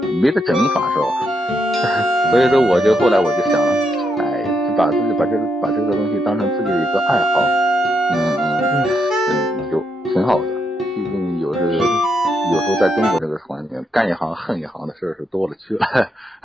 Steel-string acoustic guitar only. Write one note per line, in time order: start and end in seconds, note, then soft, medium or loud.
0.02 0.70 D2 medium
0.02 1.20 F#4 medium
0.49 1.48 C4 medium
0.76 1.44 D2 medium
1.21 1.95 F#4 medium
1.48 2.18 D2 medium
1.48 1.73 A3 medium
1.73 2.97 C4 medium
1.98 2.95 F#4 medium
2.24 2.70 E2 medium
2.71 2.98 F#2 medium
2.98 3.66 G2 medium
2.98 4.16 F4 medium
3.45 4.45 D4 medium
3.71 4.39 G2 medium
4.17 4.90 F4 medium
4.44 5.12 G2 medium
4.44 5.64 D4 medium
4.92 5.89 F4 medium
5.18 5.86 G2 medium
5.65 6.39 D4 medium
5.92 6.60 D2 medium
5.92 7.12 F#4 medium
6.40 7.40 C4 medium
6.66 7.33 D2 medium
7.13 7.84 F#4 medium
7.39 8.07 D2 medium
7.39 8.57 C4 medium
7.85 8.82 F#4 medium
8.12 8.80 D2 medium
8.59 8.83 C4 medium
8.84 9.53 D2 medium
8.84 10.04 F#4 medium
9.31 10.32 C4 medium
9.59 10.27 D2 medium
10.05 10.78 F#4 medium
10.32 11.00 D2 medium
10.32 11.52 C4 medium
10.80 11.77 F#4 medium
11.05 11.74 D2 medium
11.53 11.77 C4 medium
11.79 12.47 G2 medium
11.79 12.96 F4 medium
12.25 13.18 D4 medium
12.52 13.18 G2 medium
12.97 13.18 F4 medium